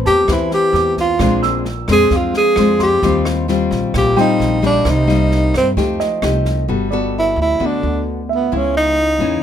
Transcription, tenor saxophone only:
0.07 0.34 G4 loud
0.33 0.53 E4 medium
0.54 0.95 G4 loud
1.00 1.41 F4 medium
1.92 2.18 G#4 loud
2.17 2.37 F4 medium
2.37 2.78 G#4 loud
2.83 3.24 G4 loud
3.97 4.17 G4 medium
4.20 4.61 D#4 loud
4.66 4.92 D4 loud
4.90 5.56 D#4 loud
5.57 5.70 C4 loud
7.19 7.38 E4 medium
7.41 7.67 E4 loud
7.66 8.09 D4 medium
8.34 8.58 B3 medium
8.56 8.76 C#4 medium
8.77 9.43 D#4 loud

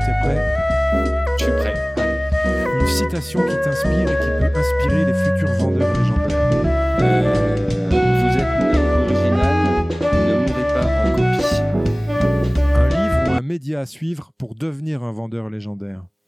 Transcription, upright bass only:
0.00 0.43 G#1 medium
0.47 0.57 C#2 medium
0.58 0.69 D2 medium
0.70 1.70 C#2 medium
1.74 2.62 C#2 medium
2.67 muted upright bass stroke soft
2.80 3.81 D#2 medium
3.84 4.85 C#2 medium
4.88 5.89 F#2 medium
5.94 6.14 B1 medium
6.16 muted upright bass stroke soft
6.28 6.41 D2 medium
6.40 6.51 B1 medium
6.52 6.63 G#1 medium
6.64 6.98 C#2 medium
6.98 7.32 B1 medium
7.33 7.67 A1 medium
7.68 8.02 A#1 medium
8.02 8.37 B1 medium
8.38 8.59 C#2 medium
8.60 muted upright bass stroke soft
8.72 9.06 D2 medium
9.07 9.41 F#2 medium
9.42 9.76 F2 medium
9.77 10.11 E2 medium
10.13 10.46 F#2 medium
10.46 10.81 D2 medium
10.82 11.16 C#2 medium
11.17 11.37 B1 medium
11.38 muted upright bass stroke soft
11.52 11.85 G#1 medium
11.86 12.20 A1 medium
12.20 12.54 B1 medium
12.55 12.89 C#2 medium
12.90 13.24 E2 medium
13.25 13.39 F2 medium

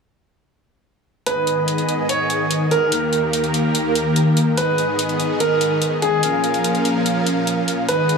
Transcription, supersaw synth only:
1.26 2.90 G#2 medium
1.26 4.54 D#3 medium
1.26 2.90 B3 medium
1.26 2.90 G#4 medium
1.26 2.90 D#5 medium
2.92 4.56 D#2 medium
2.92 4.56 A#3 medium
2.92 4.56 G4 medium
2.92 4.56 A#4 medium
4.57 6.21 G#2 medium
4.57 6.21 D#3 medium
4.57 6.21 B3 medium
4.57 6.21 G#4 medium
4.57 6.21 D#5 medium
6.23 7.87 A#2 medium
6.23 7.87 F3 medium
6.23 7.87 C#4 medium
6.23 7.87 A#4 medium
6.23 7.87 F5 medium
7.88 8.17 G#2 medium
7.88 8.17 D#3 medium
7.88 8.17 B3 medium
7.88 8.17 G#4 medium
7.88 8.17 D#5 medium

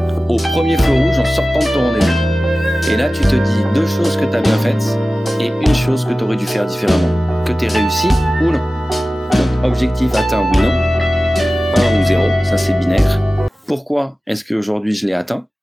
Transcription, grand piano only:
0.00 0.28 F#4 medium
0.00 0.28 G4 medium
0.00 0.29 D5 medium
0.37 0.68 E4 soft
0.37 0.68 G4 soft
0.37 0.69 E5 medium
0.78 1.09 E4 medium
0.78 1.10 A#4 medium
0.78 1.10 D5 medium
1.20 1.51 E4 medium
1.20 1.51 A#4 soft
1.20 1.51 D5 medium
1.60 1.91 E4 medium
1.60 1.92 A#4 soft
1.60 1.92 D5 soft
2.01 2.32 E4 medium
2.01 2.33 A#4 soft
2.01 2.33 E5 medium
2.42 2.73 E4 soft
2.42 2.73 A#4 soft
2.42 2.73 C5 medium
2.83 3.13 E4 soft
2.83 3.13 A#4 soft
2.83 3.14 E5 soft
3.23 3.53 E4 medium
3.23 3.54 A#4 medium
3.23 3.55 D5 medium
3.64 3.94 E4 medium
3.64 3.95 A#4 soft
3.64 3.95 C5 medium
4.03 4.34 E4 medium
4.03 4.35 A#4 medium
4.03 4.35 C5 medium
4.44 4.75 E4 medium
4.44 4.76 A#4 medium
4.44 4.76 C5 medium
4.86 5.16 E4 medium
4.86 5.16 A#4 medium
4.86 5.17 D5 medium
5.25 5.56 E4 medium
5.25 5.56 A#4 medium
5.25 5.57 C5 medium
5.64 5.96 F#4 medium
5.64 5.96 A4 medium
5.64 5.97 D#5 medium
6.06 6.37 F#4 medium
6.06 6.38 A4 medium
6.06 6.38 D#5 medium
6.47 6.78 F#4 medium
6.47 6.79 A4 medium
6.47 6.79 D#5 medium
6.88 7.19 F#4 medium
6.88 7.19 A4 medium
6.88 7.20 D#5 medium
7.28 7.59 F#4 medium
7.28 7.59 A4 medium
7.28 7.60 D#5 medium
7.68 8.00 F#4 soft
7.68 8.00 A4 soft
7.68 8.01 D#5 medium
8.10 8.41 F#4 medium
8.10 8.41 A4 medium
8.10 8.41 F#5 medium
8.48 8.80 F#4 soft
8.48 8.81 A4 soft
8.48 8.81 D#5 medium
8.90 9.21 F#4 medium
8.90 9.22 A4 medium
8.90 9.22 D#5 medium
9.30 9.62 F#4 medium
9.30 9.62 A4 medium
9.30 9.63 D#5 medium
9.70 10.02 F#4 medium
9.70 10.03 A4 medium
9.70 10.03 D#5 medium
10.11 10.43 F#4 medium
10.11 10.43 A4 medium
10.11 10.44 B4 medium
10.51 10.83 F#4 medium
10.51 10.84 G4 medium
10.51 10.84 D5 medium
10.95 11.25 F#4 medium
10.95 11.26 G4 medium
10.95 11.26 D5 medium
11.35 11.65 F#4 medium
11.35 11.66 G4 soft
11.35 11.66 D5 medium
11.75 12.06 F#4 medium
11.75 12.06 G4 medium
11.75 12.07 E5 medium
12.16 12.46 F#4 medium
12.16 12.47 G4 medium
12.16 12.47 D5 medium
12.56 12.87 F#4 soft
12.56 12.87 G4 soft
12.56 12.88 D5 medium
12.97 13.28 F#4 medium
12.97 13.28 G4 medium
12.97 13.29 D5 medium
13.38 13.48 F#4 medium
13.38 13.48 G4 medium
13.38 13.48 B4 medium

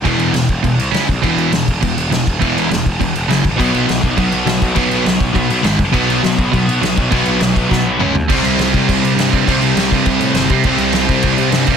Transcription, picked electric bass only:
0.05 0.16 E1 loud
0.18 0.29 E1 medium
0.33 0.44 E1 medium
0.49 0.60 E1 medium
0.64 0.74 E1 loud
0.77 0.88 C2 medium
0.92 1.03 C#2 medium
1.09 1.19 B1 medium
1.24 1.34 E1 loud
1.37 1.48 E1 medium
1.52 1.63 E1 medium
1.67 1.78 E1 medium
1.83 1.93 E1 loud
1.97 2.07 E1 medium
2.10 2.21 E1 medium
2.27 2.37 E1 medium
2.42 2.52 E1 medium
2.57 2.67 E1 medium
2.71 2.81 E1 medium
2.86 2.96 E1 loud
3.00 3.11 E1 loud
3.15 3.25 E1 medium
3.29 3.40 F#1 medium
3.45 3.55 G#1 medium
3.59 3.70 B1 medium
3.75 3.85 B1 medium
3.89 3.99 B1 medium
4.03 4.14 B1 medium
4.18 4.28 B1 medium
4.31 4.42 B1 medium
4.46 4.57 B1 medium
4.62 4.73 B1 medium
4.76 4.87 B1 medium
4.91 5.02 B1 medium
5.06 5.17 B1 loud
5.20 5.31 B1 medium
5.35 5.46 B1 loud
5.50 5.60 B1 medium
5.64 5.75 G#1 medium
5.79 5.90 F#1 medium
5.94 6.05 B1 loud
6.08 6.19 B1 medium
6.24 6.34 B1 medium
6.38 6.49 B1 medium
6.53 6.64 B1 loud
6.67 6.78 B1 medium
6.82 6.93 B1 medium
6.97 7.08 B1 medium
7.12 7.22 B1 loud
7.26 7.37 B1 medium
7.41 7.51 B1 medium
7.56 7.66 B1 loud
7.71 7.81 B1 loud
7.84 7.95 B1 medium
7.99 8.10 C#2 medium
8.13 8.24 D#2 medium
8.29 8.42 C2 loud
8.43 8.57 C2 medium
8.58 8.72 C2 loud
8.74 8.88 C2 loud
8.89 9.02 C2 loud
9.02 9.15 C3 medium
9.15 9.30 G2 medium
9.33 9.46 G2 medium
9.47 9.61 C2 loud
9.62 9.75 C2 medium
9.75 9.90 C2 loud
9.92 10.05 G2 loud
10.06 10.19 C2 loud
10.19 10.33 A2 medium
10.34 10.48 G1 medium
10.50 10.64 C3 medium
10.64 10.77 C2 loud
10.78 10.92 C2 loud
10.93 11.07 C2 medium
11.09 11.22 C2 loud
11.24 11.37 C2 loud
11.38 11.51 C3 medium
11.52 11.66 G2 medium
11.68 11.76 G2 medium

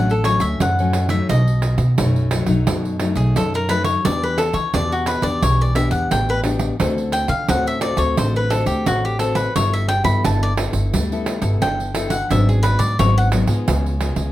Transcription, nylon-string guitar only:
0.00 0.58 D3 medium
0.00 0.12 F#3 medium
0.00 0.13 A3 medium
0.00 0.13 C#4 medium
0.25 0.72 F#3 medium
0.25 0.72 A3 medium
0.25 0.72 C#4 medium
0.61 1.27 A2 medium
0.80 1.08 F#3 medium
0.80 1.08 A3 medium
0.80 1.08 C#4 medium
1.09 1.40 F#3 medium
1.09 1.40 A3 medium
1.09 1.40 D#4 medium
1.30 1.95 B2 medium
1.99 2.64 F#2 medium
1.99 2.28 F#3 medium
1.99 2.28 A3 medium
1.99 2.28 D#4 medium
2.32 2.44 F#3 medium
2.32 2.45 A3 soft
2.32 2.45 D#4 medium
2.47 2.95 F#3 medium
2.47 2.95 A3 medium
2.47 2.95 D#4 medium
2.68 3.33 B2 medium
3.00 3.64 F#3 medium
3.00 3.65 A3 medium
3.00 3.65 D#4 medium
3.36 4.02 F#2 medium
3.69 3.99 F#3 medium
3.69 3.99 A3 medium
3.69 3.99 D#4 medium
4.05 4.71 E3 medium
4.05 4.50 B3 medium
4.05 4.50 D4 medium
4.05 4.50 G4 medium
4.74 5.40 B2 medium
4.74 5.20 B3 medium
4.74 5.20 D4 medium
4.74 5.21 G4 medium
5.23 5.70 B3 medium
5.23 5.71 D4 medium
5.23 5.71 G4 medium
5.43 6.08 E3 medium
5.76 6.40 B3 medium
5.76 6.40 D4 medium
5.76 6.40 G4 medium
6.12 6.77 B2 soft
6.45 6.74 B3 medium
6.45 6.74 D4 medium
6.45 6.75 G4 medium
6.80 7.46 D3 medium
6.80 7.25 C4 medium
6.80 7.25 F#4 medium
6.80 7.25 A4 medium
7.49 8.15 A2 medium
7.49 7.78 C4 medium
7.49 7.78 F#4 medium
7.49 7.79 A4 medium
7.82 7.93 C4 soft
7.82 7.93 F#4 soft
7.82 7.94 A4 medium
7.97 8.45 C4 medium
7.97 8.45 F#4 medium
7.97 8.46 A4 medium
8.18 8.84 D3 medium
8.51 9.15 C4 medium
8.51 9.15 F#4 medium
8.51 9.15 A4 medium
8.87 9.52 A2 soft
9.20 9.49 C4 medium
9.20 9.50 F#4 medium
9.20 9.50 A4 medium
9.55 10.21 G3 medium
9.55 9.88 B3 medium
9.55 9.88 E4 medium
9.55 9.88 A4 medium
10.04 10.52 B3 medium
10.04 10.52 E4 medium
10.04 10.52 A4 medium
10.25 10.90 D3 medium
10.57 11.04 B3 soft
10.57 11.04 E4 soft
10.57 11.04 A4 medium
10.94 11.59 G3 medium
11.12 11.40 B3 medium
11.12 11.40 E4 medium
11.12 11.40 A4 medium
11.42 11.89 B3 medium
11.42 11.90 E4 medium
11.42 11.90 A4 medium
11.62 12.27 D3 medium
11.95 12.16 B3 medium
11.95 12.16 E4 medium
11.95 12.16 A4 medium
12.31 12.96 G#2 medium
12.31 12.94 F#3 medium
12.31 12.94 B3 medium
12.31 12.94 D4 medium
12.99 13.65 G#2 medium
12.99 13.28 F#3 medium
12.99 13.28 B3 medium
12.99 13.29 D4 medium
13.32 13.45 F#3 medium
13.32 13.45 B3 medium
13.32 13.45 D4 medium
13.48 13.95 G#3 medium
13.48 13.95 B3 medium
13.48 13.95 F4 medium
13.68 14.31 C#3 medium
14.00 14.31 G#3 medium
14.00 14.31 B3 medium
14.00 14.31 F4 medium

